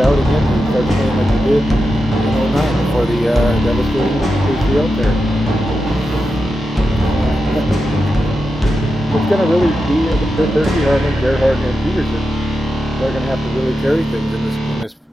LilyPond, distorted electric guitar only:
\new Staff \with { instrumentName = "Distorted electric guitar" } { \clef bass \time 4/4 \key c \major \tempo 4 = 67 <d, a, d>2~ <d, a, d>8 <d, a, d>8 <d, a, d>4 | <d, a, d>2~ <d, a, d>8 <d, a, d>8 <d, a, d>4 | <d, a, d>2~ <d, a, d>8 <d, a, d>8 <d, a, d>4 | <d, a, d>1 | }